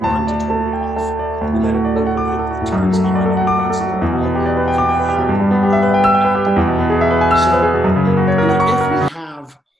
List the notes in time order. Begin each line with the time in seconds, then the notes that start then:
0.04 D2 A5
0.27 D5
0.50 A3 A5
0.73 G5
0.96 A3 A5
1.19 D5
1.41 D2
1.53 A2
1.64 A3
1.75 F#4
1.85 D5
1.96 A4
2.07 F#5
2.17 D6
2.28 F#5
2.39 A4
2.51 F#4
2.62 A2
2.72 F#2
2.83 F#3
2.93 A3
3.04 F#4
3.15 D5
3.26 A4
3.37 F#5
3.47 D6
3.60 F#5
3.70 A4
3.81 F#4
3.92 F#3
4.02 E2
4.13 B2
4.24 B3
4.35 G4
4.46 D5
4.57 B4
4.68 G5
4.78 D6
4.89 G5
4.99 B4
5.09 G4
5.18 B2
5.29 G2
5.40 G3
5.51 B3
5.63 G4
5.73 E5
5.83 B4
5.94 G5
6.04 E6
6.14 G5
6.25 B4
6.35 G4
6.47 G3
6.56 E2
6.67 B2
6.79 B3
6.90 G#4
7.01 E5
7.11 B4
7.21 G#5
7.31 E6
7.42 G#5
7.53 B4
7.62 G#4
7.74 B2
7.84 F#2
7.96 C#3
8.07 A#3
8.17 F#4
8.28 C#5
8.38 A#4
8.49 F#5
8.60 C#6
8.70 F#5
8.81 A#4
8.91 F#4
9.01 C#3